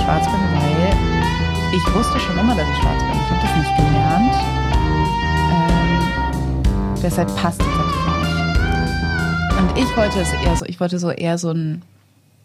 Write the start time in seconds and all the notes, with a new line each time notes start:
Already playing: E2 G3 A#3 G4
0.27 G3 A#3 A#4, closed hi-hat
0.44 F2
0.57 G3 A#3 A4, closed hi-hat
0.91 E2 E3 G3 B3, kick, closed hi-hat
1.22 E3 G3 B4, closed hi-hat
1.39 E2
1.55 E3 G3, closed hi-hat
1.85 D2 E3 G3 D5, kick, snare, closed hi-hat
2.16 E3 G3 B4, closed hi-hat
2.36 D2
2.50 E3 G3, closed hi-hat
2.80 C2 C3 G3 C4 A#4, kick, closed hi-hat
3.12 C3 G3 A4, closed hi-hat
3.30 C2
3.45 C3 G3 G4, closed hi-hat
3.77 A1 C3 G3, kick, snare, closed hi-hat
4.09 C3 G3, closed hi-hat
4.27 C2
4.40 C3 G3 A4, closed hi-hat
4.72 D#2 D#3 F#3 A#3 A#4, kick, closed hi-hat
5.05 D#3 F#3, closed hi-hat
5.22 D#2
5.37 D#3 F#3, closed hi-hat
5.68 C2 D#3 F#3, kick, snare, closed hi-hat
6.00 D#3 F#3, closed hi-hat
6.16 C2
6.33 D#3 F#3, closed hi-hat
6.64 G2 D3 G3, kick, closed hi-hat
6.96 G2 D3, closed hi-hat
7.12 G2
7.27 G2 D3, closed hi-hat
7.59 E2 G2 D3 D5, kick, snare, closed hi-hat
7.91 G2 D3, closed hi-hat
8.07 E2 D5
8.22 G2 D3 F5, closed hi-hat
8.55 E2 E3 G3 B3 G5, kick, closed hi-hat
8.86 E3 G3, closed hi-hat
9.03 E2
9.18 E3 G3 F5, closed hi-hat
9.49 D2 E3 G3 D5, kick, snare, closed hi-hat
9.82 E3 G3 B4, closed hi-hat
9.98 D2
10.13 E3 G3, closed hi-hat
10.45 C2 C3 G3 C4 A#4, kick, closed hi-hat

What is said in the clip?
schwarz bin, weil ich wusste schon immer, dass ich schwarz bin. Ich habe das nicht gelernt. Ähm, deshalb passt dieser Titel nicht. Und ich wollte es eher so, ich wollte so eher so ein